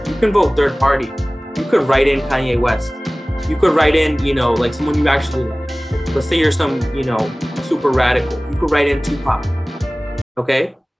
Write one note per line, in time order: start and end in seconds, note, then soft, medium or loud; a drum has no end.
0.00 0.40 G1 medium
0.00 0.77 A#3 medium
0.00 0.77 D4 medium
0.00 0.78 F4 medium
0.00 0.78 A#4 loud
0.00 0.58 C5 medium
0.05 snare loud
0.05 closed hi-hat medium
0.43 0.63 A#1 medium
0.43 closed hi-hat medium
0.66 1.00 C5 medium
0.66 snare soft
0.80 2.64 A3 medium
0.80 2.65 C4 medium
0.80 2.65 F4 medium
0.80 2.66 A4 medium
0.80 kick medium
0.80 closed hi-hat medium
1.03 closed hi-hat soft
1.18 kick medium
1.18 closed hi-hat medium
1.55 2.10 D5 medium
1.55 snare loud
1.55 closed hi-hat medium
1.79 snare soft
1.93 2.66 F1 medium
1.93 closed hi-hat medium
2.16 2.64 D5 medium
2.16 snare soft
2.30 closed hi-hat medium
2.53 kick medium
2.68 2.88 A1 medium
2.68 3.77 A3 medium
2.68 3.78 C4 medium
2.68 3.78 F4 medium
2.68 3.70 C5 medium
2.68 3.79 C5 loud
2.68 closed hi-hat medium
3.05 snare loud
3.05 closed hi-hat medium
3.28 kick medium
3.43 3.63 C2 medium
3.43 closed hi-hat medium
3.67 snare soft
3.80 4.90 D2 medium
3.80 5.64 C4 medium
3.80 5.65 E4 medium
3.80 5.65 F4 medium
3.80 5.66 A4 loud
3.80 4.35 C5 loud
3.80 kick loud
3.80 closed hi-hat medium
4.18 kick medium
4.18 closed hi-hat medium
4.41 4.90 C5 medium
4.41 closed hi-hat soft
4.56 snare loud
4.56 closed hi-hat medium
4.79 snare soft
4.94 5.86 D2 medium
4.94 snare soft
4.94 closed hi-hat medium
5.17 snare soft
5.31 5.85 C5 medium
5.31 closed hi-hat medium
5.68 6.77 C4 medium
5.68 6.77 E4 medium
5.68 6.78 F4 medium
5.68 6.78 C5 medium
5.68 open hi-hat medium
5.91 6.41 D2 medium
5.91 6.58 A4 medium
5.91 kick medium
6.06 snare loud
6.06 closed hi-hat medium
6.44 6.63 F2 medium
6.44 closed hi-hat medium
6.67 7.00 A#4 medium
6.67 snare soft
6.80 8.64 A#3 medium
6.80 8.65 D4 medium
6.80 8.65 E4 medium
6.80 8.66 G4 loud
6.80 kick loud
6.80 closed hi-hat medium
7.03 closed hi-hat soft
7.19 snare loud
7.19 closed hi-hat medium
7.41 snare medium
7.41 closed hi-hat medium
7.56 8.10 C5 medium
7.56 snare loud
7.56 closed hi-hat medium
7.79 snare soft
7.93 8.71 C2 medium
7.93 closed hi-hat medium
8.17 8.65 A#4 medium
8.17 snare soft
8.31 closed hi-hat medium
8.53 kick medium
8.68 8.88 E2 medium
8.68 9.70 A4 medium
8.68 closed hi-hat medium
8.90 9.41 G1 medium
8.90 9.77 A#3 medium
8.90 9.77 D4 medium
8.90 9.78 E4 medium
8.90 9.78 G4 medium
9.06 snare loud
9.06 closed hi-hat medium
9.28 kick medium
9.43 9.63 E2 medium
9.43 closed hi-hat medium
9.67 snare soft
9.80 10.22 G1 medium
9.80 10.22 A#3 medium
9.80 10.22 D4 medium
9.80 10.22 F4 medium
9.80 10.22 A4 loud
9.80 10.22 D5 medium
9.80 kick medium
9.80 closed hi-hat medium
10.18 kick medium
10.18 closed hi-hat medium